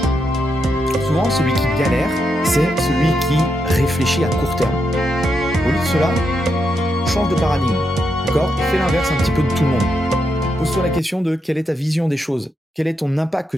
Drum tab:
HH |xxxxxx|xxxxxx|xxxxxx|xxxxxx|
SD |---rr-|--rr--|---rr-|--rr--|
BD |o-o--o|o-o---|o-o--o|o-o--o|

HH |xxxxxx|xxxxxx|
SD |---rr-|--rr--|
BD |o-o--o|o-o---|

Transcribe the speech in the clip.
Souvent, celui qui galère, c'est celui qui réfléchit à court terme. Au lieu de cela, change de paradigme, d'accord? Et fais l'inverse un petit peu de tout le monde. Pose-toi la question de quelle est ta vision des choses Quel est ton impact que